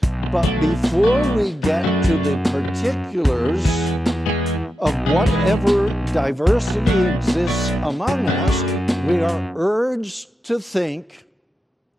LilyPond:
<<
  \new Staff \with { instrumentName = "Clean electric guitar" } { \time 4/4 \key b \dorian \tempo 4 = 75 r8 <fis a d' fis'>16 r8 <fis a d' fis'>16 r8. <fis a d' fis'>16 <fis a d' fis'>16 r4 r16 | r8 <e gis b gis'>16 r8 <e gis b gis'>16 r8. <e gis b gis'>16 <e gis b gis'>16 r4 r16 | r8 <fis a d' fis'>16 r8 <fis a d' fis'>16 r8. <fis a d' fis'>16 <fis a d' fis'>16 r4 r16 | }
  \new Staff \with { instrumentName = "Picked electric bass" } { \clef bass \time 4/4 \key b \dorian b,,2 fis,2 | e,2 b,,2 | b,,2 fis,2 | }
  \new DrumStaff \with { instrumentName = "Drums" } \drummode { \time 4/4 <hh bd>8 <hh bd>8 <hh sn>8 hh16 sn16 hh8 <hh bd>16 hh16 <hh sn>8 hh8 | <hh bd>8 <hh bd>16 hh16 <hh sn>8 hh8 hh8 <hh bd>16 hh16 <hh sn>8 hh8 | <hh bd>8 <hh bd>8 <hh sn>8 hh16 sn16 hh8 <hh bd>16 hh16 <hh sn>8 hh8 | }
>>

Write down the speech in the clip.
But before we get to the particulars of whatever diversity exists among us, we are urged to think